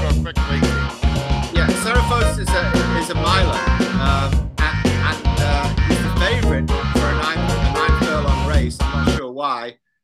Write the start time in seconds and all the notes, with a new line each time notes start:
0.10 D#2, kick, closed hi-hat
0.35 F#3 C#4 F4 G#4, kick, closed hi-hat, muted conga
0.50 D#2
0.62 C#2 F#3 C#4 F4 G#4, snare, closed hi-hat, high conga
0.89 muted overdriven electric guitar stroke, open hi-hat
1.02 D#2 F#3 C#4 F4 G#4, kick
1.15 F#3 C#4 F4 G#4, muted fingered electric bass stroke, closed hi-hat, muted conga, low conga
1.30 C#2, kick, snare
1.42 muted overdriven electric guitar stroke, snare, closed hi-hat
1.55 D#2 F#3 C#4 F4 G#4, kick
1.67 F#3 C#4 F4 A#4, snare, closed hi-hat, high conga
1.82 muted overdriven electric guitar stroke, high conga
1.95 C#2 F#3 C#4 F4 A#4, kick, snare, open hi-hat
2.08 G1, muted overdriven electric guitar stroke, high conga
2.21 G#1 C4 D#4 A#4 D#5, kick, closed hi-hat
2.47 F#3 C4 F4 A#4 C5, kick, closed hi-hat, muted conga
2.62 A#1
2.74 A#1 F#3 C4 F4 A#4 C5, snare, closed hi-hat, high conga
2.88 F#3 A#3 F4 A#4
3.00 muted overdriven electric guitar stroke, snare, closed hi-hat
3.15 G#1 F3 F#3 G#3 C4 D#4 F4 G#4 A#4
3.26 F#1 F#3 A#3 C4 F4 A#4, closed hi-hat, muted conga, low conga
3.41 kick, snare
3.53 F#3 C4 F4 C5, muted overdriven electric guitar stroke, snare, closed hi-hat, muted conga
3.67 A#1 F#3 C4 F4 A#4, kick
3.79 F#3 C4 F4 C5, snare, closed hi-hat, high conga
3.94 A#1, muted overdriven electric guitar stroke, high conga
4.06 F#1 F#3 C4 F4 C5, kick, snare, open hi-hat
4.20 G1, muted overdriven electric guitar stroke, high conga
4.32 G#1, kick, closed hi-hat
4.58 F#3 C4 F4 A#4, kick, closed hi-hat, muted conga
4.73 G#1
4.85 F#1 F#3 C4 F4 A#4, snare, closed hi-hat, high conga
5.12 muted overdriven electric guitar stroke, snare, closed hi-hat
5.25 G#1 F#3 C4 F4 A#4, kick
5.37 F#1 F#3 C4 F4 A#4, closed hi-hat, muted conga, low conga
5.51 kick, snare
5.63 G#1, muted overdriven electric guitar stroke, snare, closed hi-hat
5.77 F#1 F#3 C4 F4 A#4, kick
5.90 A#1 F#3 C4 F4 C5, snare, closed hi-hat, high conga
6.04 G#1, muted overdriven electric guitar stroke, high conga
6.16 F#3 C4 F4 C5, kick, snare, open hi-hat
6.30 F#1, muted overdriven electric guitar stroke, high conga
6.43 D#2 A#3 D#4 G#4 D#5, kick, closed hi-hat
6.68 F#3 A#3 C#4 F4 G#4 C#5, kick, closed hi-hat, muted conga
6.83 C#2
6.95 C#2 F#3 A#3 C#4 F4 G#4 C#5, snare, closed hi-hat, high conga
7.09 F#3 A#3 F4 A#4
7.22 muted overdriven electric guitar stroke, snare, closed hi-hat
7.34 A#1 F3 F#3 G#3 C#4 F4 G#4
7.47 G#1 F#3 A#3 C#4 F4 G#4 A#4, closed hi-hat, muted conga, low conga
7.62 kick, snare
7.74 A#3 C#4 G#4 C#5, muted overdriven electric guitar stroke, closed hi-hat, muted conga
7.88 C#2 F#3 C#4 F4 G#4, kick
8.00 F#3 C#4 F4 A#4, snare, closed hi-hat, high conga
8.15 C#2, muted overdriven electric guitar stroke, high conga
8.28 C#2 F#3 C#4 F4 A#4, kick, snare, open hi-hat
8.41 D2, muted overdriven electric guitar stroke, high conga
8.54 D#2, kick, closed hi-hat
8.80 F#3 C#4 F4 G#4, kick, closed hi-hat, muted conga
8.94 D#2
9.06 C#2 F#3 C#4 F4 G#4, snare, closed hi-hat, high conga